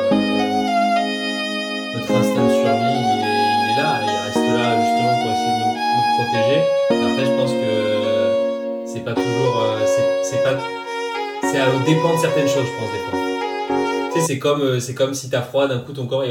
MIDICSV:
0, 0, Header, 1, 3, 480
1, 0, Start_track
1, 0, Tempo, 566038
1, 93, Time_signature, 4, 2, 24, 8
1, 12098, End_track
2, 0, Start_track
2, 0, Title_t, "Violin"
2, 0, Program_c, 0, 40
2, 0, Note_on_c, 0, 73, 93
2, 95, Note_on_c, 0, 75, 101
2, 108, Note_off_c, 0, 73, 0
2, 335, Note_on_c, 0, 78, 100
2, 348, Note_off_c, 0, 75, 0
2, 574, Note_on_c, 0, 77, 105
2, 587, Note_off_c, 0, 78, 0
2, 815, Note_on_c, 0, 75, 112
2, 828, Note_off_c, 0, 77, 0
2, 1771, Note_off_c, 0, 75, 0
2, 1776, Note_on_c, 0, 72, 97
2, 1998, Note_off_c, 0, 72, 0
2, 2015, Note_on_c, 0, 73, 106
2, 2255, Note_on_c, 0, 77, 104
2, 2268, Note_off_c, 0, 73, 0
2, 2496, Note_on_c, 0, 78, 115
2, 2509, Note_off_c, 0, 77, 0
2, 2729, Note_off_c, 0, 78, 0
2, 2735, Note_on_c, 0, 80, 122
2, 3456, Note_on_c, 0, 75, 106
2, 3469, Note_off_c, 0, 80, 0
2, 3935, Note_on_c, 0, 77, 113
2, 3948, Note_off_c, 0, 75, 0
2, 4416, Note_on_c, 0, 78, 112
2, 4428, Note_off_c, 0, 77, 0
2, 4890, Note_off_c, 0, 78, 0
2, 4895, Note_on_c, 0, 80, 111
2, 5375, Note_on_c, 0, 73, 100
2, 5387, Note_off_c, 0, 80, 0
2, 5854, Note_on_c, 0, 75, 105
2, 5866, Note_off_c, 0, 73, 0
2, 6094, Note_on_c, 0, 73, 94
2, 6106, Note_off_c, 0, 75, 0
2, 6328, Note_off_c, 0, 73, 0
2, 6333, Note_on_c, 0, 72, 100
2, 6813, Note_on_c, 0, 73, 87
2, 6826, Note_off_c, 0, 72, 0
2, 7293, Note_off_c, 0, 73, 0
2, 7774, Note_on_c, 0, 70, 102
2, 8013, Note_on_c, 0, 71, 96
2, 8025, Note_off_c, 0, 70, 0
2, 8249, Note_off_c, 0, 71, 0
2, 8254, Note_on_c, 0, 73, 114
2, 8700, Note_off_c, 0, 73, 0
2, 8736, Note_on_c, 0, 73, 105
2, 8958, Note_off_c, 0, 73, 0
2, 8975, Note_on_c, 0, 70, 98
2, 9197, Note_off_c, 0, 70, 0
2, 9214, Note_on_c, 0, 70, 97
2, 9455, Note_on_c, 0, 68, 89
2, 9467, Note_off_c, 0, 70, 0
2, 9689, Note_off_c, 0, 68, 0
2, 9694, Note_on_c, 0, 70, 99
2, 10054, Note_on_c, 0, 71, 100
2, 10067, Note_off_c, 0, 70, 0
2, 10415, Note_on_c, 0, 73, 98
2, 10428, Note_off_c, 0, 71, 0
2, 10655, Note_on_c, 0, 70, 95
2, 10668, Note_off_c, 0, 73, 0
2, 11131, Note_off_c, 0, 70, 0
2, 11136, Note_on_c, 0, 70, 91
2, 11374, Note_on_c, 0, 68, 85
2, 11387, Note_off_c, 0, 70, 0
2, 11609, Note_off_c, 0, 68, 0
2, 11615, Note_on_c, 0, 70, 97
2, 11949, Note_off_c, 0, 70, 0
2, 11975, Note_on_c, 0, 71, 96
2, 12098, Note_off_c, 0, 71, 0
2, 12098, End_track
3, 0, Start_track
3, 0, Title_t, "Synth keys"
3, 0, Program_c, 1, 88
3, 94, Note_on_c, 1, 56, 67
3, 94, Note_on_c, 1, 68, 75
3, 95, Note_on_c, 1, 60, 62
3, 95, Note_on_c, 1, 63, 60
3, 1740, Note_off_c, 1, 56, 0
3, 1740, Note_off_c, 1, 68, 0
3, 1741, Note_off_c, 1, 60, 0
3, 1741, Note_off_c, 1, 63, 0
3, 1774, Note_on_c, 1, 56, 51
3, 1774, Note_on_c, 1, 60, 47
3, 1774, Note_on_c, 1, 63, 48
3, 1774, Note_on_c, 1, 68, 57
3, 2004, Note_off_c, 1, 68, 0
3, 2014, Note_off_c, 1, 56, 0
3, 2014, Note_off_c, 1, 60, 0
3, 2014, Note_off_c, 1, 63, 0
3, 2014, Note_on_c, 1, 58, 68
3, 2014, Note_on_c, 1, 61, 63
3, 2014, Note_on_c, 1, 66, 63
3, 2014, Note_on_c, 1, 68, 74
3, 3660, Note_off_c, 1, 58, 0
3, 3660, Note_off_c, 1, 61, 0
3, 3660, Note_off_c, 1, 66, 0
3, 3660, Note_off_c, 1, 68, 0
3, 3693, Note_on_c, 1, 58, 70
3, 3693, Note_on_c, 1, 63, 64
3, 3693, Note_on_c, 1, 66, 66
3, 3693, Note_on_c, 1, 70, 79
3, 5579, Note_off_c, 1, 58, 0
3, 5579, Note_off_c, 1, 63, 0
3, 5579, Note_off_c, 1, 66, 0
3, 5579, Note_off_c, 1, 70, 0
3, 5853, Note_on_c, 1, 58, 67
3, 5853, Note_on_c, 1, 61, 62
3, 5853, Note_on_c, 1, 65, 61
3, 5853, Note_on_c, 1, 70, 75
3, 7739, Note_off_c, 1, 61, 0
3, 7739, Note_off_c, 1, 65, 0
3, 7739, Note_off_c, 1, 70, 0
3, 7740, Note_off_c, 1, 58, 0
3, 7773, Note_on_c, 1, 66, 58
3, 7774, Note_on_c, 1, 61, 63
3, 7774, Note_on_c, 1, 70, 72
3, 9659, Note_off_c, 1, 66, 0
3, 9660, Note_off_c, 1, 61, 0
3, 9660, Note_off_c, 1, 70, 0
3, 9693, Note_on_c, 1, 66, 57
3, 9693, Note_on_c, 1, 82, 72
3, 9694, Note_on_c, 1, 61, 65
3, 11105, Note_off_c, 1, 61, 0
3, 11105, Note_off_c, 1, 66, 0
3, 11105, Note_off_c, 1, 82, 0
3, 11133, Note_on_c, 1, 61, 50
3, 11134, Note_on_c, 1, 66, 46
3, 11134, Note_on_c, 1, 70, 55
3, 11603, Note_off_c, 1, 66, 0
3, 11604, Note_off_c, 1, 61, 0
3, 11613, Note_on_c, 1, 68, 70
3, 11614, Note_off_c, 1, 70, 0
3, 11614, Note_on_c, 1, 61, 67
3, 11614, Note_on_c, 1, 66, 58
3, 12098, Note_off_c, 1, 61, 0
3, 12098, Note_off_c, 1, 66, 0
3, 12098, Note_off_c, 1, 68, 0
3, 12098, End_track
0, 0, End_of_file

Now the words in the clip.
euh, Notre instinct de survie, il est, il est là, il reste là justement pour essayer de nous, nous protéger. Après, je pense que c'est pas toujours. euh, c'est pas. C'est à- au dépend de certaines choses, je pense, des fois. Tu sais, c'est comme, euh, c'est comme si t'as froid, d'un coup ton corps il